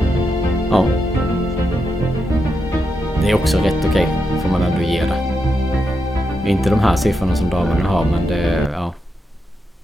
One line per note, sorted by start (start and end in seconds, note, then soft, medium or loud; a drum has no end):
0.00 0.06 F1 medium
0.00 0.07 F1 medium
0.00 2.32 F1 medium
0.00 0.07 F2 medium
0.00 2.26 C3 medium
0.00 2.26 F3 medium
0.00 0.10 F3 medium
0.00 2.26 A3 medium
0.00 0.07 C4 medium
0.00 2.26 F4 medium
0.00 2.26 A4 medium
0.00 2.30 C5 medium
0.00 0.55 F5 soft
0.00 2.26 F5 medium
0.00 0.54 F6 medium
0.00 taiko loud
0.15 0.21 F2 medium
0.15 0.21 A#3 soft
0.15 0.24 F4 medium
0.15 taiko mid soft
0.43 0.49 F2 medium
0.43 0.52 F3 medium
0.43 0.49 C4 medium
0.43 taiko medium
0.72 0.79 F2 medium
0.72 0.78 C4 medium
0.72 0.81 C4 medium
0.86 0.92 F1 medium
0.86 0.93 F1 medium
0.86 0.93 F2 medium
0.86 0.95 F3 medium
0.86 0.92 C4 medium
0.86 taiko medium
1.15 1.21 F1 medium
1.15 1.21 F2 medium
1.15 1.24 F3 medium
1.15 1.21 C4 medium
1.15 2.83 E6 medium
1.15 taiko medium
1.29 1.36 F2 medium
1.29 1.35 A#3 medium
1.29 1.38 F4 medium
1.57 1.64 F2 medium
1.57 1.67 F3 medium
1.57 1.63 C4 medium
1.57 taiko medium
1.71 1.78 F1 medium
1.71 1.78 F2 medium
1.71 1.77 A#3 medium
1.71 1.81 C4 medium
1.85 1.93 F2 medium
1.85 1.95 A3 medium
1.85 1.92 C4 medium
2.00 2.07 F1 medium
2.00 2.07 F2 medium
2.00 2.09 F3 loud
2.00 2.06 C4 medium
2.15 2.22 F2 medium
2.15 2.24 A3 medium
2.15 2.21 A#3 medium
2.29 4.61 D#1 medium
2.29 2.35 D#2 medium
2.29 2.36 D#2 medium
2.29 4.54 D#3 loud
2.29 2.39 D#3 loud
2.29 6.54 G3 medium
2.29 4.41 A#3 medium
2.29 4.59 A#3 medium
2.29 2.35 D#4 medium
2.29 4.59 D#4 medium
2.29 4.41 D#4 medium
2.29 6.87 G4 medium
2.29 4.55 A#4 medium
2.29 4.59 G5 medium
2.29 8.02 G5 medium
2.29 taiko loud
2.44 2.50 D#2 medium
2.44 2.50 D4 medium
2.44 2.53 D#4 medium
2.44 taiko mid soft
2.72 2.79 D#2 medium
2.72 2.81 D#3 loud
2.72 2.78 D#4 medium
2.72 taiko medium
3.01 3.07 D#2 medium
3.01 3.10 A#3 medium
3.01 3.07 D#4 medium
3.15 3.21 D#2 medium
3.15 3.24 D#3 medium
3.15 3.21 D#4 medium
3.15 taiko medium
3.43 3.50 D#2 medium
3.43 3.53 D#3 medium
3.43 3.49 D#4 medium
3.43 taiko medium
3.57 3.64 D#2 medium
3.57 3.63 D4 medium
3.57 3.67 D#4 medium
3.86 3.93 D#2 medium
3.86 3.96 D#3 medium
3.86 3.92 D#4 medium
3.86 taiko medium
4.00 4.07 D#2 medium
4.00 4.10 A#3 medium
4.00 4.06 D4 medium
4.15 4.21 D#2 medium
4.15 4.24 G3 medium
4.15 4.21 D#4 soft
4.29 4.36 D#2 medium
4.29 4.38 D#3 medium
4.29 4.35 D#4 medium
4.44 4.50 D#2 medium
4.44 4.53 G3 medium
4.44 4.50 D4 medium
4.57 4.64 C2 medium
4.57 6.88 C2 medium
4.57 4.67 C3 medium
4.57 6.55 C3 medium
4.57 6.87 G3 medium
4.57 6.87 C4 medium
4.57 6.54 C4 medium
4.57 6.54 E4 medium
4.57 4.64 E4 medium
4.57 6.67 C5 medium
4.57 6.87 E5 medium
4.57 taiko loud
4.72 4.79 C2 medium
4.72 4.81 C4 medium
4.72 4.78 D4 medium
4.72 taiko mid soft
5.01 5.07 C2 medium
5.01 5.10 C3 medium
5.01 5.07 E4 medium
5.01 taiko medium
5.29 5.36 C2 medium
5.29 5.39 G3 medium
5.29 5.35 E4 soft
5.43 5.50 C2 medium
5.43 5.53 C3 medium
5.43 5.49 E4 medium
5.43 taiko medium
5.72 5.78 C2 medium
5.72 5.79 C2 medium
5.72 5.82 C3 medium
5.72 5.78 E4 medium
5.72 7.41 C6 soft
5.72 7.41 A#6 medium
5.72 taiko medium
5.86 5.93 C2 soft
5.86 5.96 C4 medium
5.86 5.92 D4 soft
6.15 6.21 C2 medium
6.15 6.25 C3 medium
6.15 6.21 E4 medium
6.15 taiko medium
6.29 6.35 C2 soft
6.29 6.36 C2 medium
6.29 6.36 C2 soft
6.29 6.39 G3 medium
6.29 6.35 D4 soft
6.43 6.50 C2 soft
6.43 6.53 E3 medium
6.43 6.49 E4 soft
6.58 6.64 C2 medium
6.58 6.68 C3 medium
6.58 6.64 E4 medium
6.73 6.79 C2 soft
6.73 6.82 E3 medium
6.73 6.78 D4 soft
6.86 8.66 D1 medium
6.86 6.92 D2 medium
6.86 6.93 D2 medium
6.86 8.66 D3 medium
6.86 6.96 D3 medium
6.86 8.66 F3 medium
6.86 8.66 A3 medium
6.86 6.92 D4 medium
6.86 8.66 D4 medium
6.86 8.66 F4 medium
6.86 8.66 A4 medium
6.86 8.66 F5 medium
6.86 taiko medium
7.01 7.07 D2 soft
7.01 7.06 C4 soft
7.01 7.10 D4 medium
7.29 7.36 D2 medium
7.29 7.39 D3 medium
7.29 7.35 D4 medium
7.29 taiko medium
7.58 7.64 D2 soft
7.58 7.67 A3 medium
7.58 7.64 D4 soft
7.72 7.78 D2 medium
7.72 7.79 D2 medium
7.72 7.82 D3 medium
7.72 7.78 D4 medium
7.72 taiko medium
8.00 8.07 D2 medium
8.00 8.10 D3 medium
8.00 8.06 D4 medium
8.00 8.66 F5 soft
8.00 taiko medium
8.15 8.22 D2 medium
8.15 8.21 C4 soft
8.15 8.24 D4 medium
8.44 8.50 D2 medium
8.44 8.53 D3 medium
8.44 8.50 D4 medium
8.44 taiko medium
8.58 8.64 D2 soft
8.58 8.65 D2 medium
8.58 8.66 A3 medium
8.58 8.64 C4 medium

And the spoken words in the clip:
Ja. Det är också rätt okej. Okay, får man ändå ge det. Inte de här siffrorna som damerna har men det, ja.